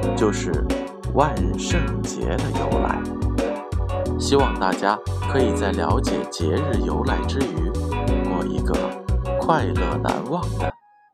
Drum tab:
HH |xxxxxxxxxxxxxxox|xxxxxxxxxxxxxxox|xxxxxxxxxxxxxxox|xxxxxxxxxxxxxxox|
SD |----o-------o-oo|----o-------o---|----o-------o---|----o-------o---|
BD |---o----o-o-----|o--o--o---o-----|---o----o-o--o--|o--o--o---o-----|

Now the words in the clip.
就是万圣节的由来。希望大家可以在了解节日由来之余，过一个快乐难忘的